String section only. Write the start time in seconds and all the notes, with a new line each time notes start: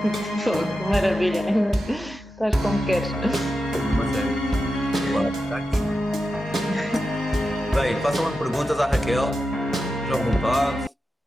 Already playing: A#4 G#5 C6
2.54 G#4 F5 C#6
5.73 G#4 D#5 A#5
8.92 G#4 F5